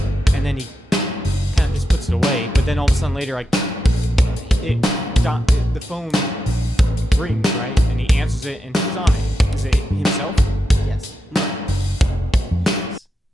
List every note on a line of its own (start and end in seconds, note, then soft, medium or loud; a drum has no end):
0.00 0.19 G1 medium
0.27 0.51 G1 loud
0.27 kick loud
0.27 closed hi-hat loud
0.60 closed hi-hat medium
0.92 snare loud
0.92 closed hi-hat medium
0.92 tambourine medium
1.25 1.49 F#1 loud
1.25 open hi-hat medium
1.58 1.82 F1 loud
1.58 kick loud
1.58 closed hi-hat medium
1.76 closed hi-hat medium
1.90 kick medium
1.90 closed hi-hat medium
2.08 2.19 F2 medium
2.23 snare loud
2.23 closed hi-hat medium
2.23 tambourine medium
2.55 2.80 F1 loud
2.55 kick medium
2.55 closed hi-hat medium
2.88 3.12 F1 loud
2.88 kick medium
2.88 closed hi-hat medium
3.21 closed hi-hat medium
3.53 snare loud
3.53 closed hi-hat medium
3.53 tambourine medium
3.85 4.35 A#1 loud
3.85 kick loud
3.85 open hi-hat medium
4.03 closed hi-hat medium
4.18 kick loud
4.18 closed hi-hat medium
4.36 closed hi-hat medium
4.51 kick medium
4.51 closed hi-hat medium
4.69 4.80 A#2 loud
4.83 snare loud
4.83 closed hi-hat medium
4.83 tambourine medium
5.16 5.41 A#2 loud
5.16 kick medium
5.16 closed hi-hat medium
5.49 5.73 A#1 loud
5.49 kick loud
5.49 closed hi-hat medium
5.81 closed hi-hat medium
6.14 snare loud
6.14 closed hi-hat medium
6.14 tambourine medium
6.46 6.71 A#1 medium
6.46 open hi-hat medium
6.79 7.04 A1 loud
6.79 kick loud
6.79 closed hi-hat medium
6.97 closed hi-hat medium
7.12 kick medium
7.12 closed hi-hat medium
7.30 7.41 A2 loud
7.44 snare loud
7.44 closed hi-hat medium
7.44 tambourine medium
7.77 8.02 A1 medium
7.77 kick medium
7.77 closed hi-hat medium
8.09 8.34 A1 loud
8.09 kick loud
8.09 closed hi-hat medium
8.42 closed hi-hat medium
8.75 snare loud
8.75 closed hi-hat medium
8.75 tambourine medium
9.07 9.32 G#1 medium
9.07 kick loud
9.07 open hi-hat medium
9.40 9.64 G1 loud
9.40 kick loud
9.40 closed hi-hat medium
9.58 closed hi-hat medium
9.73 kick medium
9.73 closed hi-hat medium
9.91 10.02 G2 loud
10.05 snare loud
10.05 closed hi-hat medium
10.05 tambourine medium
10.38 10.62 G1 loud
10.38 kick medium
10.38 closed hi-hat medium
10.70 10.95 G1 medium
10.70 kick loud
10.70 closed hi-hat medium
11.03 closed hi-hat medium
11.36 snare loud
11.36 closed hi-hat medium
11.36 tambourine medium
11.68 11.93 F#1 loud
11.68 open hi-hat medium
12.01 12.25 F1 loud
12.01 kick loud
12.01 closed hi-hat medium
12.34 kick medium
12.34 closed hi-hat medium
12.51 12.62 F2 medium
12.66 snare loud
12.66 closed hi-hat medium
12.66 tambourine medium